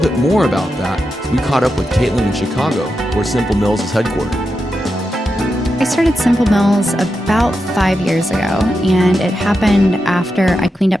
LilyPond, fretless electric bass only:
\new Staff \with { instrumentName = "Fretless electric bass" } { \clef bass \time 4/4 \key e \minor \tempo 4 = 112 d,8 d,8 d8 r16 d,16 r16 d,16 d8 d,8 fis,,8 | g,,8 r16 g,16 r8 g,,8 a,,8 g,,8 r8 e,,8 | fis,,8 fis,,8 fis,8 r16 fis,,16 b,,16 b,,16 b,8 a,8 dis,8 | e,8 r16 e16 r8 e,8 fis,8 d,8 r8 d,8 |
e,8 e,8. r16 fis,8 e,,8 r4 e,,8 | }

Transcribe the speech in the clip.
bit more about that because we caught up with caitlin in chicago where simple mills is headquartered I started Simple Mills about five years ago, and it happened after I cleaned up